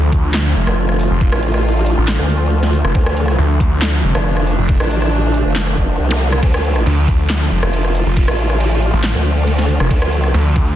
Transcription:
0.00 0.54 D2 loud
0.00 10.76 D3 medium
0.00 10.76 F3 medium
0.00 10.76 A3 medium
0.00 2.94 F4 medium
0.12 kick loud
0.12 closed hi-hat medium
0.34 snare loud
0.34 clap loud
0.56 0.65 F1 loud
0.56 closed hi-hat medium
0.67 1.09 F1 loud
0.67 cross-stick medium
0.89 cross-stick medium
0.99 open hi-hat loud
1.11 1.31 F1 loud
1.21 kick loud
1.32 1.96 A1 loud
1.32 cross-stick medium
1.43 closed hi-hat medium
1.54 cross-stick medium
1.86 closed hi-hat medium
1.98 2.18 A1 loud
2.08 snare loud
2.08 clap loud
2.19 2.83 D2 loud
2.19 cross-stick medium
2.30 closed hi-hat medium
2.63 snare soft
2.73 open hi-hat medium
2.84 2.93 F1 loud
2.84 cross-stick medium
2.95 3.37 D2 loud
2.95 6.42 D4 medium
2.95 kick loud
3.06 cross-stick medium
3.17 closed hi-hat medium
3.28 cross-stick medium
3.38 4.02 D2 loud
3.60 kick loud
3.60 closed hi-hat medium
3.82 snare loud
3.82 clap loud
4.04 4.13 F1 medium
4.04 closed hi-hat medium
4.15 4.57 F1 loud
4.15 cross-stick medium
4.37 cross-stick medium
4.47 open hi-hat medium
4.58 4.78 F1 loud
4.69 kick loud
4.80 5.44 A1 loud
4.80 cross-stick medium
4.91 closed hi-hat medium
5.02 cross-stick medium
5.34 closed hi-hat medium
5.45 5.76 F1 loud
5.56 snare loud
5.56 clap medium
5.67 cross-stick medium
5.78 5.98 F1 loud
5.78 kick medium
5.78 closed hi-hat medium
5.99 6.41 C2 loud
6.11 snare soft
6.11 zap medium
6.21 open hi-hat medium
6.32 cross-stick medium
6.43 6.85 D2 loud
6.43 9.89 F4 medium
6.43 kick loud
6.43 crash medium
6.54 cross-stick medium
6.65 closed hi-hat medium
6.76 cross-stick medium
6.86 7.50 D2 loud
6.86 crash medium
7.08 kick loud
7.08 closed hi-hat medium
7.30 snare loud
7.30 clap medium
7.30 crash medium
7.51 7.61 F1 loud
7.51 closed hi-hat medium
7.63 8.04 F1 loud
7.63 cross-stick medium
7.73 crash soft
7.85 cross-stick medium
7.95 open hi-hat medium
8.06 8.26 F1 loud
8.17 kick loud
8.17 crash medium
8.28 8.91 A1 loud
8.28 cross-stick medium
8.38 closed hi-hat medium
8.50 cross-stick medium
8.60 crash medium
8.82 closed hi-hat medium
8.93 9.13 A1 loud
9.04 snare loud
9.04 clap medium
9.04 crash medium
9.15 9.78 D2 loud
9.15 cross-stick medium
9.25 closed hi-hat medium
9.47 crash soft
9.58 snare soft
9.69 open hi-hat loud
9.80 9.89 F1 loud
9.80 cross-stick medium
9.91 10.32 D2 loud
9.91 10.76 D4 medium
9.91 kick loud
9.91 crash medium
10.02 cross-stick medium
10.12 closed hi-hat medium
10.24 cross-stick soft
10.34 10.76 D2 loud
10.34 crash soft
10.56 kick loud
10.56 closed hi-hat medium

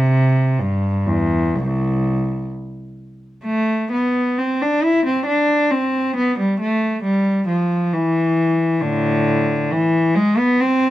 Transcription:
0.00 0.59 C3 medium
0.59 1.07 G2 medium
1.07 1.55 E2 medium
1.55 2.49 C2 medium
3.44 3.88 A3 medium
3.92 4.37 B3 medium
4.39 4.61 C4 medium
4.61 4.84 D4 medium
4.84 5.06 E4 medium
5.06 5.28 C4 medium
5.26 5.71 D4 medium
5.71 6.16 C4 medium
6.16 6.38 B3 medium
6.39 6.60 G3 medium
6.60 7.03 A3 medium
7.03 7.47 G3 medium
7.48 7.91 F3 medium
7.93 8.82 E3 medium
8.81 9.66 A2 medium
8.81 9.70 D3 medium
9.71 10.15 E3 medium
10.15 10.37 G#3 medium
10.38 10.60 B3 medium
10.60 10.90 C4 medium

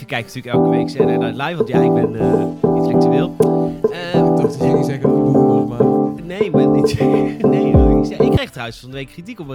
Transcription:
0.53 0.76 E3 medium
0.53 0.76 B3 medium
0.53 0.77 D4 medium
0.53 0.77 G4 medium
0.53 shaker medium
0.83 shaker medium
1.00 1.21 E3 medium
1.00 1.21 B3 medium
1.00 1.21 D4 medium
1.00 1.21 G4 medium
1.00 cross-stick loud
1.00 shaker medium
1.14 shaker medium
1.44 shaker soft
1.60 cross-stick medium
1.60 shaker medium
1.74 1.96 E3 medium
1.74 1.96 B3 medium
1.74 1.96 D4 medium
1.74 1.97 G4 medium
1.74 shaker medium
2.03 cross-stick medium
2.03 shaker soft
2.20 2.41 E3 medium
2.20 2.41 B3 medium
2.20 2.41 D4 medium
2.20 2.41 G4 medium
2.20 shaker medium
2.33 cross-stick medium
2.33 shaker medium
2.63 2.86 E3 medium
2.63 2.86 B3 medium
2.63 2.86 D4 medium
2.63 2.86 G4 medium
2.63 cross-stick medium
2.63 shaker soft
2.80 shaker medium
2.93 3.16 E3 medium
2.93 3.16 B3 medium
2.93 3.16 D4 medium
2.93 3.16 G4 loud
2.93 shaker medium
3.23 shaker medium
3.40 3.61 E3 medium
3.40 3.61 B3 medium
3.40 3.61 D4 medium
3.40 3.61 G4 medium
3.40 cross-stick loud
3.40 shaker medium
3.54 shaker medium
3.84 cross-stick loud
3.84 shaker soft
4.01 shaker medium
4.14 4.36 E3 medium
4.14 4.36 B3 medium
4.14 4.37 D4 medium
4.14 4.37 G4 loud
4.14 shaker medium
4.44 cross-stick medium
4.44 shaker soft
4.60 4.81 E3 medium
4.60 4.81 B3 medium
4.60 4.81 D4 medium
4.60 4.81 G4 medium
4.60 shaker medium
4.74 cross-stick medium
4.74 shaker medium
5.04 5.26 D3 medium
5.04 5.27 A3 medium
5.04 5.27 C4 medium
5.04 5.27 G4 medium
5.04 cross-stick medium
5.04 shaker medium
5.21 shaker medium
5.34 5.57 D3 medium
5.34 5.57 A3 medium
5.34 5.57 C4 medium
5.34 5.57 G4 loud
5.34 shaker medium
5.64 shaker medium
5.80 6.01 D3 medium
5.80 6.01 A3 medium
5.80 6.01 C4 medium
5.80 6.02 G4 medium
5.80 cross-stick loud
5.80 shaker medium
5.94 shaker medium
6.24 shaker soft
6.40 cross-stick medium
6.40 shaker medium
6.54 6.76 D3 medium
6.54 6.76 A3 medium
6.54 6.76 C4 medium
6.54 6.77 G4 medium
6.54 shaker medium
6.84 cross-stick medium
6.84 shaker medium
7.00 7.21 D3 medium
7.00 7.21 A3 medium
7.00 7.21 C4 medium
7.00 7.21 G4 medium
7.00 shaker medium
7.14 cross-stick medium
7.14 shaker medium
7.44 7.66 D3 medium
7.44 7.66 A3 medium
7.44 7.67 C4 medium
7.44 7.67 G4 medium
7.44 cross-stick medium
7.44 shaker soft
7.61 shaker medium
7.74 7.96 D3 medium
7.74 7.96 A3 medium
7.74 7.97 C4 medium
7.74 7.97 G4 loud
7.74 kick loud
7.74 shaker medium
8.04 shaker medium
8.20 8.37 D3 medium
8.20 8.37 A3 medium
8.20 8.37 C4 medium
8.20 8.37 G4 medium
8.20 cross-stick loud
8.20 shaker medium
8.34 kick medium

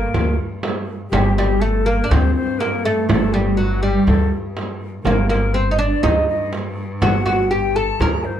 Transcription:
0.00 1.12 G2 medium
0.00 0.36 A#3 medium
0.00 0.38 A#4 medium
0.14 0.36 D2 medium
0.14 frame drum medium
0.63 frame drum medium
1.11 1.99 G1 medium
1.11 5.05 G2 medium
1.11 1.37 G3 medium
1.11 1.34 G4 medium
1.11 frame drum medium
1.37 1.61 G3 medium
1.37 1.62 G4 medium
1.37 frame drum medium
1.60 1.84 A3 medium
1.60 1.87 A4 medium
1.86 2.04 A#3 medium
1.86 2.12 A#4 medium
2.04 2.11 D4 medium
2.10 2.32 D2 medium
2.10 2.60 C4 medium
2.10 2.35 C5 medium
2.10 frame drum medium
2.35 2.61 C5 medium
2.59 2.83 A#3 medium
2.59 2.79 A#4 medium
2.59 frame drum medium
2.79 2.86 A#4 soft
2.84 3.33 A3 medium
2.84 3.09 A4 medium
3.09 3.96 G1 medium
3.09 3.35 A4 medium
3.09 frame drum loud
3.33 3.59 G3 medium
3.33 3.60 G4 medium
3.33 frame drum soft
3.57 3.82 F#3 medium
3.57 3.83 F#4 medium
3.82 4.28 G3 medium
3.82 4.06 G4 medium
4.07 4.29 D2 medium
4.07 4.30 A4 medium
4.07 frame drum medium
4.57 frame drum medium
5.03 5.92 G1 medium
5.03 8.39 G2 medium
5.03 5.29 A#3 medium
5.03 5.27 A#4 medium
5.03 frame drum medium
5.29 5.55 A#3 medium
5.29 5.56 A#4 medium
5.29 frame drum medium
5.54 5.71 C4 medium
5.54 5.81 C5 medium
5.71 5.78 D#4 medium
5.79 6.03 D4 medium
5.79 6.05 D5 medium
6.03 6.25 D2 medium
6.03 6.49 D#4 medium
6.03 6.28 D#5 medium
6.03 frame drum medium
6.29 6.51 D#5 medium
6.53 frame drum medium
7.02 7.89 G1 medium
7.02 7.24 F#4 medium
7.02 7.25 F#5 medium
7.02 frame drum medium
7.26 7.50 F#4 medium
7.26 7.53 F#5 medium
7.26 frame drum medium
7.51 7.75 G4 medium
7.51 7.77 G5 medium
7.76 8.01 A4 medium
7.76 8.02 A5 medium
8.00 8.22 D2 medium
8.00 8.39 A#4 medium
8.00 8.26 A#5 medium
8.00 frame drum medium
8.24 8.39 C5 medium

